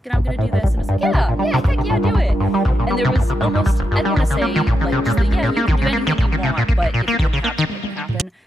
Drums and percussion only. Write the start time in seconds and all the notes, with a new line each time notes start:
0.13 kick
0.63 kick
1.14 kick
1.64 kick
2.15 kick
2.65 kick
3.15 kick
3.66 kick
4.16 kick
4.67 kick
5.17 kick
5.68 kick
6.18 kick
6.69 kick
7.19 kick
7.69 high tom
7.83 high tom
8.09 mid tom